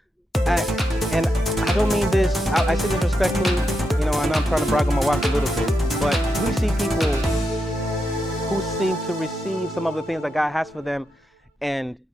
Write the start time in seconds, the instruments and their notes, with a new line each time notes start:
0.35 analog synth pad C3 E3 A3 E4, synth pluck A3, felt piano C5, supersaw synth E5, kick, closed hi-hat, shaker
0.46 analog synth bass A1, synth pluck C4, supersaw synth A4, closed hi-hat, shaker
0.57 analog synth bass A1, synth pluck E4, supersaw synth A4, open hi-hat, shaker
0.68 analog synth bass A1, synth pluck A3, supersaw synth A4, closed hi-hat, shaker
0.79 synth pluck C4, supersaw synth C5, kick, clap, closed hi-hat, shaker
0.90 analog synth bass A1, synth pluck E4, supersaw synth A4, closed hi-hat
1.01 analog synth bass A1, synth pluck A3, supersaw synth A4, felt piano A4, open hi-hat, shaker
1.13 analog synth bass A1, synth pluck C4, supersaw synth B4, closed hi-hat, shaker
1.24 synth pluck E4, supersaw synth A4, kick, closed hi-hat, shaker
1.35 analog synth bass A1, synth pluck A3, supersaw synth D5, closed hi-hat, shaker
1.46 analog synth bass A1, synth pluck C4, supersaw synth A4, open hi-hat, shaker
1.52 closed hi-hat
1.57 analog synth bass A1, synth pluck E4, supersaw synth A4, closed hi-hat, shaker
1.68 synth pluck A3, supersaw synth A4, felt piano C5, kick, clap, closed hi-hat, shaker
1.79 analog synth bass A2, synth pluck C4, supersaw synth E5, closed hi-hat, shaker
1.90 analog synth bass A1, synth pluck E4, supersaw synth A4, open hi-hat, shaker
2.01 analog synth bass A1, synth pluck A3, supersaw synth A4, closed hi-hat, shaker
2.12 analog synth pad G3 D4 G4, synth pluck C4, felt piano D5, supersaw synth G5, kick, closed hi-hat, shaker
2.24 analog synth bass A1, synth pluck D4, supersaw synth G4, closed hi-hat, shaker
2.35 analog synth bass A1, synth pluck G3, supersaw synth G4, open hi-hat, shaker
2.46 analog synth bass A1, synth pluck C4, supersaw synth G4, closed hi-hat, shaker
2.57 synth pluck D4, felt piano B4, supersaw synth E5, kick, clap, closed hi-hat, shaker
2.68 analog synth bass A1, synth pluck G3, supersaw synth G4, closed hi-hat
2.79 analog synth bass A1, synth pluck C4, supersaw synth G4, open hi-hat, shaker
2.90 analog synth bass A1, synth pluck D4, supersaw synth D5, closed hi-hat, shaker
3.02 synth pluck G3, supersaw synth G4, kick, closed hi-hat, shaker
3.12 analog synth bass A1, synth pluck C4, supersaw synth F5, closed hi-hat, shaker
3.24 analog synth bass A1, synth pluck D4, supersaw synth G4, felt piano C5, open hi-hat, shaker
3.29 closed hi-hat
3.35 analog synth bass A1, synth pluck G3, supersaw synth G4, closed hi-hat, shaker
3.46 synth pluck C4, supersaw synth G4, kick, clap, closed hi-hat, shaker
3.57 analog synth bass A2, synth pluck D4, supersaw synth G5, closed hi-hat, shaker
3.68 analog synth bass A1, synth pluck G3, supersaw synth G4, open hi-hat, shaker
3.79 analog synth bass A1, synth pluck C4, supersaw synth G4, closed hi-hat, shaker
3.90 analog synth pad A3 F4 E5, synth pluck E4, felt piano A4, supersaw synth F5, kick, closed hi-hat, shaker
4.01 analog synth bass A1, synth pluck A3, supersaw synth F4, closed hi-hat, shaker
4.12 analog synth bass A1, synth pluck C4, supersaw synth F4, open hi-hat, shaker
4.24 analog synth bass A1, synth pluck E4, supersaw synth F4, closed hi-hat, shaker
4.35 synth pluck A3, supersaw synth D5, kick, clap, closed hi-hat, shaker
4.46 analog synth bass A1, synth pluck C4, supersaw synth F4, closed hi-hat
4.57 analog synth bass A1, synth pluck E4, supersaw synth F4, felt piano F4, open hi-hat, shaker
4.68 analog synth bass A1, synth pluck A3, supersaw synth C5, closed hi-hat, shaker
4.79 synth pluck C4, supersaw synth F4, kick, closed hi-hat, shaker
4.90 analog synth bass A1, synth pluck E4, supersaw synth E5, closed hi-hat, shaker
5.01 analog synth bass A1, synth pluck A3, supersaw synth F4, open hi-hat, shaker
5.07 closed hi-hat
5.13 analog synth bass A1, synth pluck C4, supersaw synth F4, closed hi-hat, shaker
5.24 synth pluck E4, felt piano A4, kick, clap, closed hi-hat, shaker
5.35 analog synth bass A2, synth pluck A3, supersaw synth F5, closed hi-hat, shaker
5.46 analog synth bass A1, synth pluck C4, supersaw synth F4, open hi-hat, shaker
5.57 analog synth bass A1, synth pluck E4, supersaw synth F4, closed hi-hat, shaker
5.68 synth pluck G3, analog synth pad G3 D4, felt piano G4, supersaw synth D5, kick, closed hi-hat, shaker
5.79 analog synth bass A1, synth pluck C4, supersaw synth G4, closed hi-hat, shaker
5.90 analog synth bass A1, synth pluck D4, supersaw synth G4, open hi-hat, shaker
6.01 analog synth bass A1, synth pluck G3, supersaw synth G4, closed hi-hat, shaker
6.13 synth pluck C4, felt piano E4, supersaw synth B4, kick, clap, closed hi-hat, shaker
6.24 analog synth bass A1, synth pluck D4, supersaw synth G4, closed hi-hat
6.35 analog synth bass A1, synth pluck G3, supersaw synth G4, open hi-hat, shaker
6.46 analog synth bass A1, synth pluck C4, supersaw synth A4, closed hi-hat, shaker
6.57 synth pluck D4, supersaw synth G4, kick, closed hi-hat, shaker
6.68 analog synth bass A1, synth pluck G3, supersaw synth G4, closed hi-hat, shaker
6.79 analog synth bass A1, felt piano E4, synth pluck G4, supersaw synth G4, open hi-hat, shaker
6.85 closed hi-hat
6.90 analog synth bass A1, synth pluck E4, supersaw synth G4, closed hi-hat, shaker
7.02 supersaw synth G4, synth pluck C5, kick, clap, closed hi-hat, shaker
7.13 analog synth bass A1, synth pluck D4, supersaw synth G4, closed hi-hat, shaker
7.24 analog synth bass A1, analog synth pad A2 E3 C4 E4, synth pluck A3, felt piano E4, supersaw synth A4, kick, crash